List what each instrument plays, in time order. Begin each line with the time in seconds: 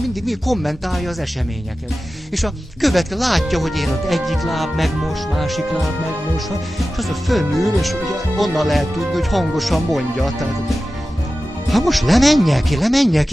0.06 fingered electric bass F#1, closed hi-hat
0.17 fingered electric bass F#2, closed hi-hat
0.31 closed hi-hat
0.41 kick, closed hi-hat
0.55 fingered electric bass F#2, closed hi-hat
0.67 closed hi-hat
0.80 fingered electric bass C2, closed hi-hat
0.90 fingered electric bass D2, kick, snare, tambourine
1.04 closed hi-hat
1.16 fingered electric bass D2, snare, closed hi-hat
1.29 closed hi-hat
1.40 fingered electric bass D#2, kick, closed hi-hat
1.53 closed hi-hat
1.64 fingered electric bass D#2, closed hi-hat
1.77 closed hi-hat
1.88 kick, snare, tambourine
2.02 fingered electric bass D#2, closed hi-hat
2.13 fingered electric bass D#3, closed hi-hat
2.27 closed hi-hat
2.38 muted fingered electric bass stroke, kick, closed hi-hat
2.51 fingered electric bass D#3, closed hi-hat
2.63 closed hi-hat
2.76 fingered electric bass C3, closed hi-hat
2.86 fingered electric bass D#2, kick, snare, tambourine
3.00 closed hi-hat
3.12 fingered electric bass D2, open hi-hat
3.25 closed hi-hat
3.36 fingered electric bass D#2, grand piano D#3, string section A#3 G4 D5, clean electric guitar D4 G4 A#4, flugelhorn C5, kick, crash
3.49 muted clean electric guitar stroke, closed hi-hat
3.59 grand piano G3 D4 F4, flugelhorn A#4, muted clean electric guitar stroke, closed hi-hat
3.73 fingered electric bass F2, grand piano D4 F4, clean electric guitar D4 G4 A#4, closed hi-hat
3.84 fingered electric bass D#2, grand piano D#3, flugelhorn D5, muted clean electric guitar stroke, kick, snare, tambourine
3.98 muted clean electric guitar stroke, closed hi-hat
4.09 grand piano G3 D4 F4, clean electric guitar D4 G4 A#4, flugelhorn C5, closed hi-hat
4.22 grand piano D4 F4, clean electric guitar D4 G4 C5, closed hi-hat
4.33 fingered electric bass D#3, flugelhorn A#4, muted clean electric guitar stroke, kick, closed hi-hat
4.46 grand piano G3 D4 F4, clean electric guitar D4 G4 A#4, closed hi-hat
4.58 grand piano D#3, clean electric guitar D4 G4 C5, flugelhorn A#4, closed hi-hat
4.71 fingered electric bass D#2, grand piano G3 D4 F4, muted clean electric guitar stroke, closed hi-hat
4.82 fingered electric bass D#2, grand piano D#3, flugelhorn G4, muted clean electric guitar stroke, kick, snare, tambourine
4.96 clean electric guitar D4 G4 C5, closed hi-hat
5.07 fingered electric bass F2, grand piano G#3 D#4 G4, string section C4 G#4 D#5, flugelhorn G#4, muted clean electric guitar stroke, open hi-hat
5.21 grand piano D#4 G4, muted clean electric guitar stroke, closed hi-hat
5.32 fingered electric bass F2, grand piano F3, clean electric guitar D#4 G#4 C5, flugelhorn C5, kick, closed hi-hat
5.45 muted clean electric guitar stroke, closed hi-hat
5.56 grand piano G#3 D#4 G4, muted clean electric guitar stroke, closed hi-hat
5.69 fingered electric bass F3, grand piano D#4 G4, clean electric guitar D#4 G#4 C5, closed hi-hat
5.79 fingered electric bass F2, grand piano F3, flugelhorn A#4, muted clean electric guitar stroke, kick, snare, tambourine
5.94 muted clean electric guitar stroke, closed hi-hat
6.05 grand piano G#3 D#4 G4, clean electric guitar D#4 G#4 C5, flugelhorn G#4, closed hi-hat
6.18 grand piano D#4 G4, clean electric guitar D#4 G#4 D5, closed hi-hat
6.29 muted clean electric guitar stroke, kick, closed hi-hat
6.42 grand piano G#3 D#4 G4, muted clean electric guitar stroke, closed hi-hat
6.53 fingered electric bass F2, grand piano F3, closed hi-hat
6.65 grand piano G#3 D#4 G4, muted clean electric guitar stroke, closed hi-hat
6.77 grand piano F3, fingered electric bass F3, muted clean electric guitar stroke, kick, snare, tambourine
6.91 clean electric guitar D#4 G#4 D5, closed hi-hat
7.02 fingered electric bass F#2, grand piano C4 E4 F#4, string section C4 A4 E5, clean electric guitar D4 F#4 C5, open hi-hat
7.16 fingered electric bass F2, grand piano E4 F#4, muted clean electric guitar stroke, closed hi-hat
7.27 fingered electric bass F#2, grand piano D3 A3, clean electric guitar D4 F#4 C5, flugelhorn B4, kick, closed hi-hat
7.40 muted clean electric guitar stroke, closed hi-hat
7.51 grand piano C4 E4 F#4, flugelhorn A4, muted clean electric guitar stroke, closed hi-hat
7.64 fingered electric bass A2, clean electric guitar D4 F#4 C5, grand piano E4 F#4, closed hi-hat
7.75 fingered electric bass F#2, grand piano D3 A3, flugelhorn C5, muted clean electric guitar stroke, kick, snare, tambourine
7.89 muted clean electric guitar stroke, closed hi-hat
8.00 grand piano C4 E4 F#4, clean electric guitar D4 F#4 C5, flugelhorn B4, closed hi-hat
8.13 clean electric guitar D4 F#4 D5, grand piano E4 F#4, closed hi-hat
8.23 fingered electric bass F#3, flugelhorn A4, muted clean electric guitar stroke, kick, closed hi-hat
8.37 grand piano C4 E4 F#4, clean electric guitar D4 F#4 C5, closed hi-hat
8.49 grand piano D3 A3, clean electric guitar D4 F#4 D5, flugelhorn A4, closed hi-hat
8.61 fingered electric bass F#2, grand piano C4 E4 F#4, muted clean electric guitar stroke, closed hi-hat
8.72 fingered electric bass F#2, grand piano E4 F#4, muted clean electric guitar stroke, kick, snare, tambourine
8.86 grand piano D3 A3, clean electric guitar D4 F#4 D5, closed hi-hat
8.98 fingered electric bass F#1, grand piano C4 E4 F#4, clean electric guitar D4 F#4 C5, flugelhorn C5, snare, open hi-hat
9.11 muted clean electric guitar stroke, closed hi-hat
9.22 fingered electric bass G1, grand piano G2 D3, string section A#3 G4 D5, clean electric guitar D4 F4 A#4, flugelhorn A#4, kick, closed hi-hat
9.35 muted clean electric guitar stroke, closed hi-hat
9.46 grand piano A#3 D4 F4, muted clean electric guitar stroke, closed hi-hat
9.59 fingered electric bass G1, grand piano D4 F4, clean electric guitar D4 F4 A#4, closed hi-hat
9.70 fingered electric bass G2, grand piano G2 D3, muted clean electric guitar stroke, kick, snare, tambourine
9.84 muted clean electric guitar stroke, closed hi-hat
9.95 grand piano A#3 D4 F4, clean electric guitar D4 F4 A#4, closed hi-hat
10.08 grand piano D4 F4, clean electric guitar D4 F4 C5, closed hi-hat
10.19 muted clean electric guitar stroke, kick, closed hi-hat
10.32 grand piano A#3 D4 F4, clean electric guitar D4 F4 A#4, closed hi-hat
10.44 fingered electric bass G1, grand piano G2 D3, clean electric guitar D4 F4 C5, closed hi-hat
10.56 grand piano A#3 D4 F4, muted clean electric guitar stroke, closed hi-hat
10.68 grand piano G2 D3, fingered electric bass G2, muted clean electric guitar stroke, kick, snare, tambourine
10.81 clean electric guitar D4 F4 C5, closed hi-hat
10.92 fingered electric bass D2, grand piano A#3 D4 F4, clean electric guitar D4 F4 A#4, open hi-hat
11.06 fingered electric bass D2, grand piano D4 F4, muted clean electric guitar stroke, closed hi-hat
11.17 fingered electric bass D#2, grand piano D#3, string section A#3 G4 D#5, clean electric guitar D4 G4 A#4, kick, closed hi-hat
11.31 muted clean electric guitar stroke, closed hi-hat
11.41 grand piano G3 D4 F4, muted clean electric guitar stroke, closed hi-hat
11.54 fingered electric bass F2, grand piano D4 F4, clean electric guitar D4 G4 A#4, closed hi-hat
11.65 fingered electric bass D#2, grand piano D#3, muted clean electric guitar stroke, kick, snare, tambourine
11.79 muted clean electric guitar stroke, closed hi-hat
11.90 grand piano G3 D4 F4, clean electric guitar D4 G4 A#4, closed hi-hat
12.03 grand piano D4 F4, clean electric guitar D4 G4 C5, closed hi-hat
12.14 fingered electric bass D#3, muted clean electric guitar stroke, kick, closed hi-hat
12.27 grand piano G3 D4 F4, clean electric guitar D4 G4 A#4, closed hi-hat
12.40 grand piano D#3, clean electric guitar D4 G4 C5, closed hi-hat
12.52 fingered electric bass D#2, grand piano G3 D4 F4, muted clean electric guitar stroke, closed hi-hat
12.63 fingered electric bass D#2, grand piano D#3, muted clean electric guitar stroke, kick, snare, tambourine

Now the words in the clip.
mindig, mindig kommentálja az eseményeket. És a következő látja, hogy én ott egyik láb megmos, másik láb megmos, és az a fönnül, és ugye onnan lehet tudni, hogy hangosan mondja. Tehát, ha most lemenjek, lemenjek